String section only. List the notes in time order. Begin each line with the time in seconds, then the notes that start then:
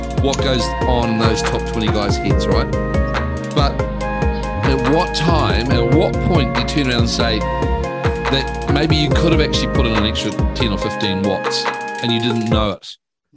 Already playing: C#3 F3 A#3 F4
2.30 C3 G#3 D#4
5.71 C#3 F3 A#3 F4
9.11 C3 G#3 D#4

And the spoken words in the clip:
what goes on in those top 20 guys' heads, right? But at what time and what point do you turn around and say that maybe you could have actually put in an extra 10 or 15 watts and you didn't know it?